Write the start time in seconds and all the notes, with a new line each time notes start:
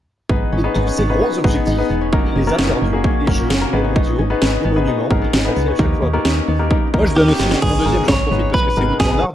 0.29 G#1 B3 D#4 G#4 B4, kick
0.52 G#1 C#4
0.64 B3 D#4 G#4 B4
0.75 G#1 D#4
0.87 C#4
0.98 G#1 B3
1.10 B3 D#4 G#4 B4
1.21 D#4
1.44 G#1 B3 D#4 G#4 B4, kick
1.55 B3
1.67 G#1 D#4
1.78 B3 D#4 G#4 B4
1.90 E1 B3
2.01 C#4
2.12 F#1 A#3 C#4 D#4 F#4 A#4, kick
2.35 F#1 C#4
2.47 A#3 B3 C#4 F#4 A#4
2.58 F#1 D#4, snare
2.70 C#4
2.81 F#1 A#3
2.93 A#3 C#4 F#4 G#4
3.04 C#4, kick
3.27 F#1 A#3 C#4 F#4 A#4, kick
3.39 A#3
3.50 F#1 C#4, snare
3.61 A#3 C#4 F#4 A#4
3.73 G#1 B3 D#4 G#4 B4
3.84 C#4
3.96 D#4, kick
4.19 G#1 C#4
4.30 B3 D#4 G#4 B4
4.41 G#1 D#4, snare
4.53 C#4
4.64 G#1 B3
4.76 B3 D#4 G#4 B4
4.87 D#4
5.10 G#1 B3 D#4 G#4 A#4, kick
5.22 B3
5.33 G#1 D#4, snare
5.45 B3 D#4 G#4 B4
5.56 C#2 B3
5.68 C#4
5.79 D#2 A#3 D#4 G4 A#4, kick
6.02 D#2 C#4
6.13 A#3 B3 D#4 G4 A#4
6.25 D#2 D#4, snare
6.36 C#4
6.48 D#2 B3
6.59 A#3 D#4 G4 A#4
6.71 D#4, kick
6.94 D#2 A#3 D#4 G4 A#4, kick
7.05 C#4
7.16 D#2 D#4 G4, snare
7.28 A#3 D#4 G4 A#4, snare
7.39 G1 B3, snare
7.51 C#4, snare
7.62 G#1 B3 D#4 G#4 B4, kick, crash, impact
7.85 G#1 B3 D#4 G#4 A#4
8.08 G#1 C#5, kick, snare
8.31 G#1 B3 D#4 G#4 B4
8.54 B4, kick
8.77 G#1 B3 D#4 G#4 A#4
9.00 G#1 G#4, kick, snare
9.11 B3 D#4 G#4 B4
9.23 E1